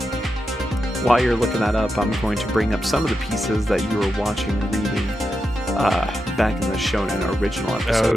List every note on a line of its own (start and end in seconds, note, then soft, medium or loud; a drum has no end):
0.00 0.08 C2 medium
0.00 2.56 C3 medium
0.00 0.68 G3 medium
0.00 0.68 C4 medium
0.00 2.57 C4 medium
0.00 0.06 C4 medium
0.00 2.56 D#4 medium
0.00 0.69 A#4 medium
0.00 2.56 A#4 medium
0.00 0.06 C5 medium
0.00 0.68 D#5 loud
0.00 8.11 F6 medium
0.00 open hi-hat loud
0.00 shaker medium
0.12 0.20 A#1 medium
0.12 0.18 C4 loud
0.12 0.18 C5 medium
0.12 low conga medium
0.12 shaker soft
0.24 0.27 C4 medium
0.24 0.27 C5 medium
0.24 kick loud
0.24 clap loud
0.24 shaker soft
0.36 0.41 C4 medium
0.36 0.41 C5 medium
0.48 0.56 C2 medium
0.48 0.53 C4 loud
0.48 0.53 C5 medium
0.48 open hi-hat loud
0.48 shaker medium
0.60 0.67 C2 medium
0.60 0.63 C4 medium
0.60 0.63 C5 medium
0.60 high conga medium
0.60 low conga medium
0.60 shaker soft
0.71 1.39 G3 medium
0.71 1.39 C4 medium
0.71 0.77 C4 medium
0.71 1.39 A#4 medium
0.71 0.77 C5 medium
0.71 1.39 D5 medium
0.71 kick loud
0.71 shaker soft
0.83 0.89 C4 loud
0.83 0.89 C5 medium
0.83 cross-stick medium
0.95 1.03 C2 medium
0.95 0.98 C4 medium
0.95 0.98 C5 medium
0.95 open hi-hat loud
0.95 shaker medium
1.07 1.15 C2 medium
1.07 1.12 C4 medium
1.07 1.12 C5 medium
1.07 low conga loud
1.07 shaker soft
1.18 1.24 C4 loud
1.18 1.24 C5 medium
1.18 kick loud
1.18 clap loud
1.18 high conga medium
1.18 shaker soft
1.30 1.34 C4 medium
1.30 1.34 C5 medium
1.42 1.50 C2 medium
1.42 1.87 G3 medium
1.42 1.48 C4 medium
1.42 1.87 C4 medium
1.42 1.87 A#4 medium
1.42 1.48 C5 medium
1.42 1.87 D#5 loud
1.42 open hi-hat loud
1.42 shaker medium
1.54 1.62 C2 medium
1.54 1.59 C4 loud
1.54 1.59 C5 medium
1.54 shaker soft
1.66 1.69 C4 medium
1.66 1.69 C5 medium
1.66 kick loud
1.66 shaker soft
1.78 1.83 C4 medium
1.78 1.83 C5 medium
1.78 high conga medium
1.89 1.97 C2 loud
1.89 open hi-hat loud
1.89 shaker medium
2.01 2.09 A#1 medium
2.01 2.34 G3 medium
2.01 2.07 C4 medium
2.01 2.34 C4 medium
2.01 2.34 A#4 medium
2.01 2.07 C5 medium
2.01 2.34 D#5 loud
2.01 low conga medium
2.01 shaker soft
2.13 2.18 G3 loud
2.13 2.18 G4 medium
2.13 kick loud
2.13 clap loud
2.13 shaker soft
2.37 2.45 C2 medium
2.37 2.57 G3 medium
2.37 2.57 C4 medium
2.37 2.57 A#4 medium
2.37 2.40 C5 loud
2.37 2.57 D#5 medium
2.37 2.40 C6 medium
2.37 open hi-hat loud
2.37 shaker medium
2.49 2.56 C2 medium
2.49 2.54 C4 medium
2.49 2.54 C5 medium
2.49 high conga medium
2.49 shaker soft
2.60 3.28 G3 loud
2.60 6.34 A#3 medium
2.60 2.66 C4 medium
2.60 3.28 D4 medium
2.60 8.11 F4 medium
2.60 4.47 G4 medium
2.60 3.28 A#4 medium
2.60 2.66 C5 medium
2.60 3.28 F5 loud
2.60 kick loud
2.60 shaker soft
2.72 2.80 C4 loud
2.72 2.80 C5 medium
2.84 2.92 C2 loud
2.84 2.87 C4 medium
2.84 2.87 C5 medium
2.84 open hi-hat loud
2.84 shaker medium
2.96 3.04 C2 medium
2.96 3.01 C4 medium
2.96 3.01 C5 medium
2.96 low conga medium
2.96 shaker soft
3.07 3.16 C4 loud
3.07 3.16 C5 medium
3.07 kick loud
3.07 clap loud
3.07 high conga medium
3.07 shaker soft
3.20 3.23 C4 medium
3.20 3.23 C5 medium
3.31 3.39 C2 medium
3.31 4.46 G3 medium
3.31 3.37 C4 medium
3.31 4.46 D4 medium
3.31 4.46 A#4 medium
3.31 3.37 C5 medium
3.31 4.46 F5 loud
3.31 open hi-hat loud
3.31 shaker medium
3.43 3.51 C2 medium
3.43 3.51 C4 loud
3.43 3.51 C5 medium
3.43 shaker soft
3.55 3.58 C4 medium
3.55 3.58 C5 medium
3.55 kick loud
3.55 shaker soft
3.67 3.72 C4 medium
3.67 3.72 C5 medium
3.67 high conga medium
3.78 3.86 C2 loud
3.78 3.87 C4 loud
3.78 3.87 C5 medium
3.78 open hi-hat loud
3.78 shaker medium
3.90 3.98 A#1 medium
3.90 3.94 C4 medium
3.90 3.94 C5 medium
3.90 low conga medium
3.90 shaker soft
4.02 4.07 C4 medium
4.02 4.07 C5 medium
4.02 kick loud
4.02 clap loud
4.02 shaker soft
4.14 4.22 C4 loud
4.14 4.22 C5 medium
4.26 4.34 C2 medium
4.26 4.29 C4 medium
4.26 4.29 C5 medium
4.26 open hi-hat loud
4.26 shaker medium
4.38 4.45 C2 medium
4.38 4.43 C4 medium
4.38 4.43 C5 medium
4.38 high conga medium
4.38 low conga medium
4.38 shaker soft
4.49 5.17 G3 medium
4.49 4.57 C4 loud
4.49 5.17 D4 medium
4.49 5.17 A#4 medium
4.49 4.57 C5 medium
4.49 5.17 D5 medium
4.49 6.36 A5 medium
4.49 kick loud
4.49 shaker soft
4.61 4.64 C4 medium
4.61 4.64 C5 medium
4.61 cross-stick medium
4.73 4.81 C2 loud
4.73 4.78 C4 medium
4.73 4.78 C5 medium
4.73 open hi-hat loud
4.73 shaker medium
4.85 4.93 C2 medium
4.85 4.93 C4 loud
4.85 4.93 C5 medium
4.85 low conga medium
4.85 shaker soft
4.96 5.00 C4 medium
4.96 5.00 C5 medium
4.96 kick loud
4.96 clap loud
4.96 high conga medium
4.96 shaker soft
5.08 5.14 C4 medium
5.08 5.14 C5 medium
5.20 5.28 C2 loud
5.20 5.65 G3 loud
5.20 5.28 C4 loud
5.20 5.65 D4 medium
5.20 5.65 A#4 medium
5.20 5.28 C5 medium
5.20 5.65 F5 loud
5.20 open hi-hat loud
5.20 shaker medium
5.32 5.40 C2 medium
5.32 5.35 C4 medium
5.32 5.35 C5 medium
5.32 shaker soft
5.44 5.49 C4 medium
5.44 5.49 C5 medium
5.44 kick loud
5.44 shaker soft
5.56 5.64 C4 loud
5.56 5.64 C5 medium
5.56 high conga medium
5.67 5.75 C2 loud
5.67 6.35 G3 medium
5.67 5.71 C4 medium
5.67 6.35 D4 medium
5.67 6.35 A#4 medium
5.67 5.71 C5 medium
5.67 6.35 F5 loud
5.67 open hi-hat loud
5.67 shaker medium
5.79 5.87 A#1 medium
5.79 5.85 C4 medium
5.79 5.85 C5 medium
5.79 low conga medium
5.79 shaker soft
5.91 5.99 C4 loud
5.91 5.99 C5 medium
5.91 kick loud
5.91 clap loud
5.91 shaker soft
6.03 6.06 C4 medium
6.03 6.06 C5 medium
6.15 6.23 C2 medium
6.15 6.20 C4 medium
6.15 6.20 C5 medium
6.15 open hi-hat loud
6.15 shaker medium
6.27 6.34 C2 medium
6.27 6.35 C4 loud
6.27 6.35 C5 medium
6.27 high conga medium
6.27 shaker soft
6.38 8.11 C3 medium
6.38 7.06 F3 loud
6.38 8.11 C4 medium
6.38 6.42 C4 medium
6.38 8.11 D4 medium
6.38 7.06 D4 medium
6.38 7.06 A4 medium
6.38 6.42 C5 medium
6.38 7.06 F5 loud
6.38 kick loud
6.38 shaker soft
6.50 6.56 C4 medium
6.50 6.55 C5 medium
6.62 6.70 C2 medium
6.62 6.70 C4 loud
6.62 6.70 C5 medium
6.62 open hi-hat loud
6.62 shaker medium
6.74 6.82 C2 medium
6.74 6.77 C4 medium
6.74 6.77 C5 medium
6.74 low conga medium
6.74 shaker soft
6.85 6.91 C4 medium
6.85 6.91 C5 medium
6.85 kick loud
6.85 clap loud
6.85 high conga medium
6.85 shaker soft
6.97 7.05 C4 loud
6.97 7.05 C5 medium
7.09 7.17 C2 medium
7.09 8.11 F3 medium
7.09 7.12 C4 medium
7.09 8.11 D4 medium
7.09 8.11 A4 medium
7.09 7.12 C5 medium
7.09 8.11 F5 loud
7.09 open hi-hat loud
7.09 shaker medium
7.21 7.29 C2 medium
7.21 7.26 C4 medium
7.21 7.26 C5 medium
7.21 shaker soft
7.33 7.41 C4 loud
7.33 7.41 C5 medium
7.33 kick loud
7.33 shaker soft
7.45 7.48 C4 medium
7.45 7.48 C5 medium
7.45 high conga medium
7.56 7.64 C2 loud
7.56 7.62 C4 medium
7.56 7.62 C5 medium
7.56 open hi-hat loud
7.56 shaker medium
7.68 7.76 C2 medium
7.68 7.76 C4 loud
7.68 7.76 C5 medium
7.68 low conga medium
7.68 shaker soft
7.80 7.83 C4 medium
7.80 7.83 C5 medium
7.80 kick loud
7.80 clap loud
7.80 shaker soft
7.92 7.97 C4 medium
7.92 7.97 C5 medium
8.04 8.11 C2 medium
8.04 8.11 C4 loud
8.04 8.11 C5 medium
8.04 open hi-hat loud
8.04 shaker medium